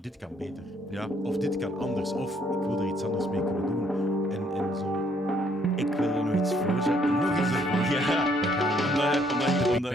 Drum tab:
RD |xxx-x-x-x-x-x-x-|x-x-xxx-x-x-x-x-|xxx-x-xxxxx-x-x-|x-x-xxx-x---x-x-|
SD |---ooo-----oooo-|o---o-o-o--ooo--|---ooooooo-ooo--|----o-------oo--|

RD |xxx-x-x-x-x-x-x-|x-x-xxx-x-x-x-x-|xxx-x-x-x-x-x-x-|
SD |---ooo-----oooo-|o---o-o-o--ooo--|---ooo-----ooo--|